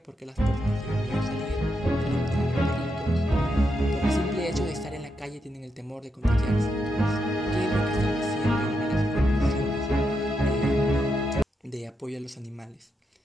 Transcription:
0.39 G#1 G#2 C4 G#4 D#5, taiko
0.63 G#1 G#2 G#3
0.88 G#1 G#2 D#3
1.12 G#1 G#2 C4
1.49 taiko
1.60 G#1 G#2 D#3
1.85 E1 E2 C#4 E5
2.09 E1 E2 B3
2.33 E1 E2 G#3
2.56 E1 E2 C#4
3.06 E1 E2 G#3
3.31 C#2 D#4 G#4 F5, taiko
3.55 C#2 C#4
3.79 C#2 G#3
4.04 C#2 D#4
4.53 C#2 G#3
6.24 G#1 G#2 G#3 A#3 D#4 G#4 A#4 D#5 G#5, taiko
6.48 G#1 G#2 G#3
6.98 G#1 G#2 A#3
7.47 G#1 G#2 D#3
7.72 G#1 G#2 A#3
7.95 G#1 G#2 G#3
8.44 G#1 G#2 A#3
8.92 G#1 G#2 D#3
9.15 C#2 C#3 G#3 E4 G#4, taiko
9.19 G#4 E5
9.41 C#2 C#3 E3
9.90 C#2 C#3 G#3
10.39 C#2 C#3
10.63 C#2 C#3 G#3
10.88 C#2 C#3 E3
11.36 C#2 C#3 G#3

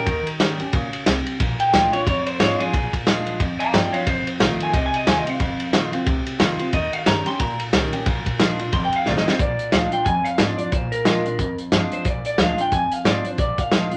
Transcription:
Already playing: A#4
0.06 D#2 D#3, kick, ride
0.26 muted upright bass stroke, ride
0.40 G#2 D#3 G3 C#4 G4, snare, ride
0.60 D#2 C#4 G4, ride
0.73 A#2 C#3, kick, ride
0.93 muted upright bass stroke, ride
1.06 C2 C3, snare, ride
1.26 ride
1.40 A#1 A#2, kick, ride
1.60 G5, ride
1.73 D2 F3 G#3 D4 F4, snare, ride
1.93 D4 F4 C#5, ride
2.07 F2 C#5, kick, ride
2.26 C5, muted upright bass stroke, ride
2.39 G#2 F3 G#3 D4 F4 C#5, snare, ride
2.60 D4 F4 G#4, ride
2.73 A#1 A#2, kick, ride
2.93 muted upright bass stroke, kick, ride
3.07 D#2 F3 G#3 D4 F4, snare, ride
3.27 A#1, ride
3.40 F2, kick, ride
3.59 F5 A#5, muted upright bass stroke, ride
3.73 G2 F3 G#3 D4 F4 D5 G5, snare, ride
3.93 D4 F4 C#5 F5, ride
4.07 F1 F2 C5, kick, ride
4.27 muted upright bass stroke, ride
4.40 A1 D#3 A3 C4 F4, snare, ride
4.60 G#5, muted upright bass stroke, ride
4.74 C2 C3 D#5, kick, ride
4.86 G#5
4.94 D#5, ride
5.06 D#2 D#3 A3 C4 F4 G#5, snare, ride
5.19 D#5
5.26 C4 F4 F5, ride
5.40 F1 F2, kick, ride
5.60 muted upright bass stroke, ride
5.73 A#1 D#3 A3 C4 F4, snare, ride
5.92 F1 C4 F4, ride
6.06 C2 C3, kick, ride
6.26 muted upright bass stroke, ride
6.39 F2 D#3 A3 C4 F4, snare, ride
6.59 C4 F4, ride
6.73 D#2 D#3 D#5, kick, ride
6.93 F5, muted upright bass stroke, ride
7.06 G2 D#3 G3 C#4 G4 A#5, snare, ride
7.26 C#4 G4 C6, muted upright bass stroke, snare, ride
7.40 A#2 A#5, kick, ride
7.59 muted upright bass stroke, ride
7.73 C2 D#3 G3 C#4 G4, snare, ride
7.93 C#4 G4, ride
8.06 A#1 A#2, kick, ride
8.26 muted upright bass stroke, kick, ride
8.39 D#2 F3 G#3 D4 F4, snare, ride
8.59 E1 D4 F4, ride
8.72 F1 F2 C6, kick, ride
8.85 G5
8.92 F5, muted upright bass stroke, ride
9.06 A1 D#3 A3 C4 F4 D5, snare
9.17 D#5, snare
9.26 C4 F4 C5, muted upright bass stroke, snare
9.39 A#1 A#2 D5, kick, closed hi-hat
9.59 muted upright bass stroke, closed hi-hat
9.72 D2 F3 G#3 D4 F4 F5, snare, closed hi-hat
9.92 D4 F4 G5, closed hi-hat
10.05 F2 G#5, kick, closed hi-hat
10.25 F5, muted upright bass stroke, closed hi-hat
10.38 G#2 F3 G#3 D4 F4 D5, snare, closed hi-hat
10.58 D4 F4 D5, closed hi-hat
10.72 A#1 A#2 C5, kick, closed hi-hat
10.92 A#4, muted upright bass stroke, closed hi-hat
11.05 D#2 F3 G#3 D4 F4, snare, closed hi-hat
11.25 A#1 D4 F4, closed hi-hat
11.39 F2, kick, closed hi-hat
11.58 muted upright bass stroke, closed hi-hat
11.72 G2 F3 G#3 D4 F4, snare, closed hi-hat
11.92 C5, muted upright bass stroke, closed hi-hat
12.05 A#1 A#2 D5, kick, closed hi-hat
12.25 D5, muted upright bass stroke, closed hi-hat
12.38 D2 F3 G#3 D4 F4 F5, snare, closed hi-hat
12.58 D4 F4 G5, muted upright bass stroke, closed hi-hat
12.72 F2 G#5, kick, closed hi-hat
12.91 F5, muted upright bass stroke, closed hi-hat
13.04 G#2 F3 G#3 D4 F4 D5, snare, closed hi-hat
13.25 D4 F4 C5, muted upright bass stroke, closed hi-hat
13.38 A#1 A#2 D5, kick, closed hi-hat
13.58 F5, muted upright bass stroke, kick, closed hi-hat
13.72 D#2 F3 G#3 D4 F4, snare, closed hi-hat
13.91 A#1 F4, closed hi-hat

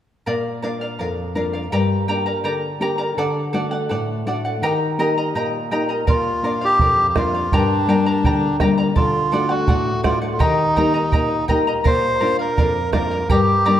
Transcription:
0.26 A#2 A#4 D5 F5
0.63 A#3 D4 F4 A#4 D5 F5
0.81 D5 F5
0.99 F2 A#4 D5 F5
1.35 A#3 D4 F4 A#4 D5 F5
1.53 D5 F5
1.72 G2 G4 A#4 D5 G5 A#5
2.08 A#3 D4 G4 A#4 D5 G5 A#5
2.26 A#4 D5 A#5
2.44 D3 A#4 D5 G5 A#5
2.80 A#3 D4 G4 A#4 D5 G5 A#5
2.98 A#4 D5 A#5
3.17 D3 A4 D5 F#5
3.53 A3 D4 F#4 A4 D5 F#5
3.71 D5 F#5
3.89 A2 A4 D5 F#5
4.26 A3 D4 F#4 A4 D5 F#5
4.45 D5 F#5
4.62 D#3 G4 A#4 D#5 G5 A#5
4.98 A#3 D#4 G4 A#4 D#5 G5 A#5
5.18 A#4 D#5 A#5
5.35 A#2 A#4 D#5 G5 A#5
5.71 A#3 D#4 G4 A#4 D#5 G5 A#5
5.89 A#4 D#5 A#5
6.07 A#2 F4 A#4 D5 F5, bombo low
6.43 A#3 D4 F4 A#4 D5 F5
6.61 G4 D5 F5
6.79 F2 A#4 D5 F5, bombo low
7.09 G4
7.16 A#3 D4 F4 A#4 D5 F5, bombo rim, bombo low
7.34 D5 F5
7.52 G2 D4 G4 A#4 D5 G5 A#5, bombo low
7.87 G3 A#3 D4 A#4 D5 G5 A#5
8.06 A#4 D5 A#5
8.24 D3 A#4 D5 G5 A#5, bombo low
8.60 G3 A#3 D4 A#4 D5 G5 A#5, bombo rim, bombo low
8.78 A#4 D5 A#5
8.96 D3 F4 A4 D5, bombo low
9.32 A3 D4 F#4 A4 D5 F#5
9.49 F#4 D5 F#5
9.67 A2 A4 D5 F#5, bombo low
10.04 A3 D4 F4 F#4 A4 D5 F#5, bombo rim, bombo low
10.22 D5 F#5
10.33 F4
10.39 D#3 D#4 G4 A#4 D#5 G5 A#5, bombo low
10.76 A#3 D#4 G4 A#4 D#5 G5 A#5, bombo low
10.94 A#4 D#5 A#5
11.12 A#2 A#4 D#5 G5 A#5, bombo low
11.48 A#3 D#4 G4 A#4 D#5 G5 A#5, bombo low
11.67 A#4 D#5 A#5
11.84 A#2 A#4 C5 D5 F5, bombo low
12.20 A#3 D4 F4 A#4 D5 F5
12.39 A#4 D5 F5
12.57 F2 A#4 D5 F5, bombo low
12.92 A#3 D4 F4 A#4 D5 F5, bombo rim, bombo low
13.11 D5 F5
13.29 G2 G4 A#4 D5 G5 A#5, bombo low
13.66 G3 A#3 D4 A#4 D5 G5 A#5

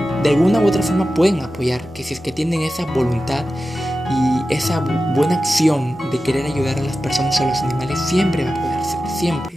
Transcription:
Already playing: G#3 B3 E4 G#4 C#5 D#5
0.09 B1 A3
0.17 B3
0.26 D#4 B4
0.56 F#4 D#5
0.72 E2 G#3
0.79 B3
0.84 E4 E5
0.89 G#4
2.56 C#5 C#6
2.87 E2 B4 B5
3.18 B2
3.46 G#3
3.75 B3 F#4 F#5
4.05 G#3 G#4 G#5
4.33 E4
4.62 G#2 E4 E5
4.88 E3 F#4 F#5
5.17 G#3 G#4 G#5
5.45 B3
5.71 G#3
5.99 E4 C#5 C#6
6.26 C#2 B4 B5
6.55 G#2
6.81 G#3
7.08 C#4 F#4 F#5
7.35 G#3 G#4 G#5
7.63 E4
7.89 E2 E4 E5
8.18 E3 F#4 F#5
8.47 G#3 G#4 G#5
8.74 C#4
9.03 G#3
9.30 E4 B4 B5

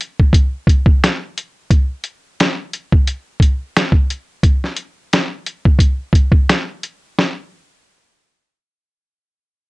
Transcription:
0.01 closed hi-hat
0.20 kick
0.33 kick, closed hi-hat
0.67 kick, closed hi-hat
0.86 kick
1.04 finger snap, snare, closed hi-hat
1.38 closed hi-hat
1.70 kick, closed hi-hat
2.04 closed hi-hat
2.40 finger snap, snare, closed hi-hat
2.73 closed hi-hat
2.92 kick
3.07 closed hi-hat
3.40 kick, closed hi-hat
3.77 finger snap, snare, closed hi-hat
3.92 kick
4.10 closed hi-hat
4.43 kick, closed hi-hat
4.64 snare
4.77 closed hi-hat
5.13 finger snap, snare, closed hi-hat
5.46 closed hi-hat
5.65 kick
5.79 kick, closed hi-hat
6.13 kick, closed hi-hat
6.32 kick
6.49 finger snap, snare, closed hi-hat
6.83 closed hi-hat
7.19 snare

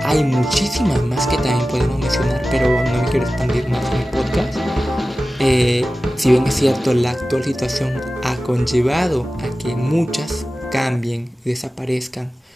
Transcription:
Already playing: C4 E4 A4 E5
0.00 closed hi-hat
0.11 D2 F5, kick, closed hi-hat, cowbell
0.32 D4 F4 A4 F5, cross-stick, closed hi-hat
0.43 D4 F4 A4, closed hi-hat
0.53 kick, closed hi-hat, cowbell
0.74 D2 D4 F4 A4, closed hi-hat
0.85 cross-stick, closed hi-hat
0.95 kick, closed hi-hat, cowbell
1.16 C2 D4 F4 A4 A5, cross-stick, closed hi-hat
1.27 D2 D4 F4 A4, closed hi-hat
1.38 D2 F5, kick, closed hi-hat, cowbell
1.48 D4 F4 A4
1.59 D5, closed hi-hat
1.70 closed hi-hat
1.80 A#1, kick, closed hi-hat, cowbell
2.01 D4 F4 A#4 C5, cross-stick, closed hi-hat
2.12 D4 F4 A#4, closed hi-hat
2.22 D5, kick, closed hi-hat, cowbell
2.43 A#1 D4 F4 A#4 E5, closed hi-hat
2.55 cross-stick, closed hi-hat
2.64 kick, closed hi-hat, cowbell
2.86 G1 D4 F4 A#4 F5, cross-stick, closed hi-hat
2.96 A#1 D4 F4 A#4, closed hi-hat
3.07 A#1 D5, kick, closed hi-hat, cowbell
3.18 D4 F4 A#4
3.28 E5, closed hi-hat
3.39 E5, closed hi-hat
3.48 C2 E5, kick, snare, cowbell
3.54 E5
3.63 E5
3.69 C4 E4 G4 E5, snare
3.77 E5
3.81 C4 E4 G4 E5, snare
3.90 E5, kick, snare, cowbell
3.98 E5
4.05 E5
4.12 C2 C4 E4 G4 E5, snare
4.20 E5, snare
4.28 E5
4.33 E5, kick, snare, cowbell
4.45 E5
4.52 E2 C4 E4 E5, snare
4.56 G4 E5
4.65 C4 E4 G4, snare
4.76 D2, kick, snare, cowbell
4.87 C4 E4 G4
4.97 C2, snare
5.08 snare
5.18 C2, kick, crash, cowbell
5.40 C4 E4 G4, cross-stick, closed hi-hat
5.50 G2, closed hi-hat
5.61 kick, closed hi-hat, cowbell
5.82 A1 C4 E4 G4, cross-stick, closed hi-hat, cowbell
5.94 closed hi-hat
6.04 kick, snare, cowbell
6.24 C2 C4 E4 G4, snare
6.35 C4 E4 G4
6.46 kick, snare, cowbell
6.56 G2, snare
6.67 C4 E4 G4, snare
6.79 snare
6.88 F2, cowbell
6.99 A3 C4 F4
7.11 C5
7.21 F2 A3 C4 F4
7.31 cowbell
7.52 A3 C4 F4 D5
7.62 C2
7.73 cowbell
7.94 A3 C4 F4 C5, cowbell
8.05 A3 C4 F4
8.16 cowbell
8.37 A3 C4 F4 A4, cowbell
8.47 A4
8.54 A4
8.59 D2 A4, cowbell
8.69 A3 D4 F4 A4
8.78 A4
8.84 A4
8.91 D2 A3 D4 F4 A4
9.01 cowbell
9.23 A3 D4 F4
9.34 A1
9.44 cowbell
9.64 A3 D4 F4, cowbell
9.76 A3 D4 F4
9.87 cowbell
10.08 A3 D4 F4, cowbell
10.30 D2, cowbell
10.41 A#3 D4 F4
10.51 C5
10.61 D2 A#3 D4 F4
10.73 cowbell

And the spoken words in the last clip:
Hay muchísimas más que también podemos mencionar, pero no me quiero expandir más en el podcast. Eh, si bien es cierto, la actual situación ha conllevado a que muchas cambien, desaparezcan